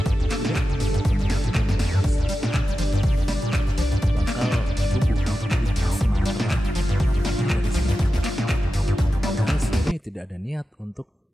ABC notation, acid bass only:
X:1
M:4/4
L:1/16
Q:"Swing 16ths" 1/4=121
K:Gm
V:1 name="Acid bass" clef=bass
G,, F,, B, B,, B,, F,, G,, G,, G,, F,, G,, A,, B,, G,, F,, G,, | G,, G,, G, B,, B,, G, F, G,, C, F,, G, B,, B,, G,, F, G,, | G,, F,, B, B,, B,, F,, G,, G,, G,, F,, G,, A,, B,, G,, F,, G,, | G,, G,, G, B,, B,, G, F, G,, C, F,, G, B,, B,, G,, F, G,, |
G,, F,, B, B,, B,, F,, G,, G,, G,, F,, G, A,, G,, A,, G,, D, |]